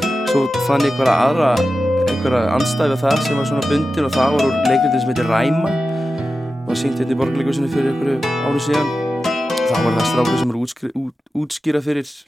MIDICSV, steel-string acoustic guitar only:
0, 0, Header, 1, 2, 480
1, 0, Start_track
1, 0, Key_signature, 1, "minor"
1, 0, Tempo, 1023891
1, 252, Time_signature, 9, 3, 24, 8
1, 4892, End_track
2, 0, Start_track
2, 0, Title_t, "Steel-string acoustic guitar"
2, 0, Program_c, 0, 25
2, 11, Note_on_c, 0, 57, 41
2, 13, Note_on_c, 0, 60, 39
2, 14, Note_on_c, 0, 66, 46
2, 204, Note_off_c, 0, 57, 0
2, 204, Note_off_c, 0, 60, 0
2, 205, Note_off_c, 0, 66, 0
2, 252, Note_on_c, 0, 47, 70
2, 493, Note_on_c, 0, 57, 47
2, 496, Note_on_c, 0, 59, 42
2, 499, Note_on_c, 0, 63, 52
2, 719, Note_off_c, 0, 47, 0
2, 729, Note_on_c, 0, 42, 58
2, 878, Note_off_c, 0, 57, 0
2, 880, Note_off_c, 0, 59, 0
2, 882, Note_off_c, 0, 63, 0
2, 970, Note_on_c, 0, 57, 44
2, 973, Note_on_c, 0, 63, 43
2, 975, Note_on_c, 0, 59, 37
2, 1198, Note_off_c, 0, 42, 0
2, 1214, Note_on_c, 0, 47, 59
2, 1357, Note_off_c, 0, 57, 0
2, 1359, Note_off_c, 0, 59, 0
2, 1359, Note_off_c, 0, 63, 0
2, 1454, Note_on_c, 0, 57, 42
2, 1457, Note_on_c, 0, 59, 38
2, 1459, Note_on_c, 0, 51, 43
2, 1681, Note_off_c, 0, 47, 0
2, 1695, Note_on_c, 0, 42, 54
2, 1839, Note_off_c, 0, 57, 0
2, 1841, Note_off_c, 0, 59, 0
2, 1842, Note_off_c, 0, 51, 0
2, 1939, Note_on_c, 0, 57, 46
2, 1940, Note_on_c, 0, 63, 51
2, 1942, Note_on_c, 0, 59, 41
2, 2162, Note_off_c, 0, 42, 0
2, 2170, Note_off_c, 0, 57, 0
2, 2170, Note_off_c, 0, 59, 0
2, 2172, Note_off_c, 0, 63, 0
2, 2175, Note_on_c, 0, 57, 40
2, 2176, Note_on_c, 0, 59, 38
2, 2178, Note_on_c, 0, 63, 43
2, 2368, Note_off_c, 0, 57, 0
2, 2368, Note_off_c, 0, 59, 0
2, 2370, Note_off_c, 0, 63, 0
2, 2415, Note_on_c, 0, 52, 65
2, 2652, Note_on_c, 0, 59, 48
2, 2655, Note_on_c, 0, 64, 44
2, 2657, Note_on_c, 0, 67, 52
2, 2882, Note_off_c, 0, 52, 0
2, 2897, Note_on_c, 0, 47, 56
2, 3039, Note_off_c, 0, 59, 0
2, 3039, Note_off_c, 0, 64, 0
2, 3041, Note_off_c, 0, 67, 0
2, 3137, Note_on_c, 0, 59, 38
2, 3139, Note_on_c, 0, 67, 45
2, 3140, Note_on_c, 0, 64, 38
2, 3362, Note_off_c, 0, 47, 0
2, 3382, Note_on_c, 0, 52, 58
2, 3521, Note_off_c, 0, 59, 0
2, 3522, Note_off_c, 0, 64, 0
2, 3522, Note_off_c, 0, 67, 0
2, 3618, Note_on_c, 0, 59, 40
2, 3621, Note_on_c, 0, 64, 37
2, 3623, Note_on_c, 0, 67, 43
2, 3844, Note_off_c, 0, 52, 0
2, 3856, Note_on_c, 0, 47, 49
2, 4001, Note_off_c, 0, 59, 0
2, 4001, Note_off_c, 0, 64, 0
2, 4004, Note_off_c, 0, 67, 0
2, 4099, Note_on_c, 0, 59, 44
2, 4101, Note_on_c, 0, 64, 40
2, 4103, Note_on_c, 0, 67, 50
2, 4320, Note_off_c, 0, 47, 0
2, 4329, Note_off_c, 0, 59, 0
2, 4330, Note_off_c, 0, 64, 0
2, 4331, Note_off_c, 0, 67, 0
2, 4335, Note_on_c, 0, 59, 38
2, 4336, Note_on_c, 0, 64, 37
2, 4337, Note_on_c, 0, 67, 44
2, 4526, Note_off_c, 0, 59, 0
2, 4527, Note_off_c, 0, 64, 0
2, 4527, Note_off_c, 0, 67, 0
2, 4577, Note_on_c, 0, 52, 65
2, 4814, Note_on_c, 0, 59, 51
2, 4814, Note_on_c, 0, 64, 43
2, 4816, Note_on_c, 0, 67, 55
2, 4892, Note_off_c, 0, 52, 0
2, 4892, Note_off_c, 0, 59, 0
2, 4892, Note_off_c, 0, 64, 0
2, 4892, Note_off_c, 0, 67, 0
2, 4892, End_track
0, 0, End_of_file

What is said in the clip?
Svo fann ég einhverja aðra einhverja anstæði við það sem var svona bundin og það var úr leikritin sem heitir Ræman. Var sínt hérna í borgarleikusinu fyrir einhverju áru síðan. Þá var það strákur sem er útskýra, út, útskýra fyrir